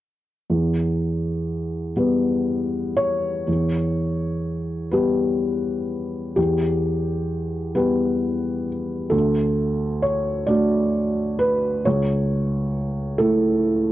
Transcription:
0.50 E2
1.97 G3 B3 B4
2.97 C#5
3.47 E2
4.91 G3 B3 G4 B4
6.36 E2 G4
7.75 G3 B3 G4 B4
9.10 D2 A4
10.02 C#5
10.47 A3 D4 F#4 D5
11.39 B4
11.85 C#2 C#5
13.18 A3 E4 A4

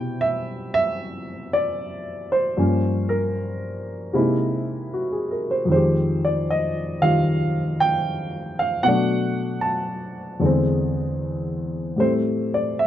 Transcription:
Already playing: B2 C3 G3 E4 G5
0.21 E5
0.74 E5
1.53 D5
2.32 C5
2.57 G2 F3 A#3 C#4
3.09 A#4
4.13 C3 G#3 A#3 D#4 E4
4.93 F#4
5.12 G#4
5.31 A#4
5.51 C5
5.65 F2 D#3
5.72 G#3 C5
5.76 G4
6.25 D5
6.50 D#5
7.02 D#3 G3 F4 F5
7.80 G5
8.59 F5
8.83 B2 F#3 A3 F#5
8.88 D4
9.61 A5
10.40 E2 D3 G#3
10.45 C4
11.96 A2 G3 A3 C5
12.01 C4
12.54 D5
12.79 E5

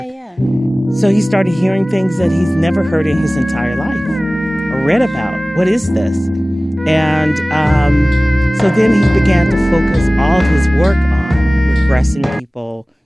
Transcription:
0.38 C3 G3 B3
0.43 D4 E4
0.88 B4
2.19 F2 G3 A3
2.24 C4 E4 D5
2.70 C5
2.88 D5
2.97 C#5
3.10 C#2 F3 G#3
3.15 B3 D#4
3.88 C#5
4.01 C2 E3 G#3
4.06 A#3 D#4 A#4
4.97 C5
5.82 F2 G3 A3
5.87 C4 E4
6.78 B4
7.64 C2 B2 G3, cajon bass
7.69 D4 E4 C5
8.12 cajon slap, tambourine
8.60 C5, cajon slap
8.83 C2 G3 B3
8.87 D4 E4
9.00 C2 B2 G3, cajon bass, tambourine
9.05 D4 E4
9.46 F1 G3 A3, cajon slap
9.50 C4 E4 A4
9.94 A1 G#4, cajon bass, tambourine
10.37 C#2 F3 G#3, cajon slap
10.42 B3 D4
10.51 D#4
10.84 F4, cajon slap, tambourine
11.28 C2 E3 G#3, cajon bass
11.33 A#3 D#4 A#4
11.76 cajon slap, tambourine
12.23 G#4, cajon slap

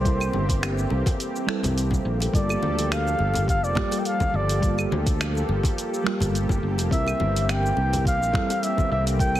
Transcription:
Already playing: C2 E3 G3 A#3 C4 E4 G4 A4 C5
0.03 G3 C4 E4, kick, open hi-hat, shaker
0.07 A#4
0.20 high bongo, claves, shaker
0.33 G1, high conga
0.49 kick, open hi-hat, shaker
0.63 finger snap, open hi-hat, claves, shaker
0.77 high bongo, shaker
0.90 C2, high bongo
1.06 kick, open hi-hat, high conga, low conga, shaker
1.20 open hi-hat, shaker
1.36 shaker
1.47 G3 C4 E4 A4, finger snap
1.63 C2, open hi-hat, low conga, shaker
1.78 open hi-hat, shaker
1.91 kick, high conga, shaker
2.05 A#1
2.20 open hi-hat, high bongo, shaker
2.32 G1 F3 G3 A#3 F4 G4 A4 D5, kick, open hi-hat, shaker
2.49 high bongo, claves, shaker
2.63 D2, high conga
2.79 open hi-hat, shaker
2.92 F5, finger snap, open hi-hat, claves, shaker
3.07 high bongo, shaker
3.19 G1, high bongo
3.34 open hi-hat, high conga, low conga, shaker
3.48 F5, kick, open hi-hat, shaker
3.64 F1 D5, shaker
3.75 G3 A#3 F4 G4, finger snap, kick, low conga
3.91 open hi-hat, high bongo, shaker
3.99 G5
4.05 F5, open hi-hat, shaker
4.20 kick, high conga, shaker
4.34 G1 D5
4.49 open hi-hat, shaker
4.61 G3 A#3 F4, kick, open hi-hat, shaker
4.65 A4
4.78 high bongo, claves, shaker
4.91 D2, high conga
5.06 kick, open hi-hat, shaker
5.21 finger snap, open hi-hat, claves, shaker
5.35 high bongo, shaker
5.49 G1, high bongo
5.63 kick, open hi-hat, high conga, low conga, shaker
5.78 open hi-hat, shaker
5.94 shaker
6.04 G3 A#3 F4, finger snap
6.08 G4
6.20 G1, open hi-hat, low conga, shaker
6.35 open hi-hat, shaker
6.49 G1, kick, high conga, shaker
6.63 G1
6.78 F1, open hi-hat, high bongo, shaker
6.90 C2 E3 G3 C4 E4 A#4 E5, kick, open hi-hat, shaker
7.06 high bongo, claves, shaker
7.20 G1, high conga
7.36 open hi-hat, shaker
7.49 G5, finger snap, open hi-hat, claves, shaker
7.63 high bongo, shaker
7.77 C2, high bongo
7.93 open hi-hat, high conga, low conga, shaker
8.05 F5, kick, open hi-hat, shaker
8.21 A#1, shaker
8.33 G3 C4 E4, finger snap, kick, low conga
8.37 A4
8.50 open hi-hat, high bongo, shaker
8.63 E5, open hi-hat, shaker
8.78 kick, high conga, shaker
8.91 C2 E5
9.07 open hi-hat, shaker
9.18 G3 C4 E4 A#4 G5, kick, open hi-hat, shaker
9.36 high bongo, claves, shaker

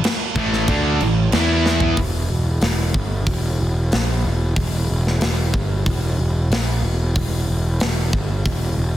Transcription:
0.04 muted picked electric bass stroke, muted overdriven electric guitar stroke, muted distorted electric guitar stroke, snare, crash
0.35 A1 A2 E3 A3, kick, crash
0.53 snare
0.68 D2 D3 A3 D4, kick, crash
1.00 A1 A2 E3, crash
1.32 E2 E3 B3 E4, snare, crash
1.66 snare
1.80 floor tom
1.97 E1, kick, open hi-hat
2.30 E1
2.61 E1, snare, open hi-hat
2.94 G1, kick
3.27 E1, kick, open hi-hat
3.61 E1
3.92 A#1, snare, open hi-hat
4.25 E1
4.56 E1, kick, open hi-hat
4.90 E1
5.07 snare
5.21 E1, snare, open hi-hat
5.54 G1, kick
5.86 E1, kick, open hi-hat
6.19 E1
6.50 A#1, snare, open hi-hat
6.83 E1
7.16 kick, open hi-hat
7.48 E1
7.80 E1, snare, open hi-hat
8.13 G1, kick
8.46 E1, kick, open hi-hat
8.78 E1

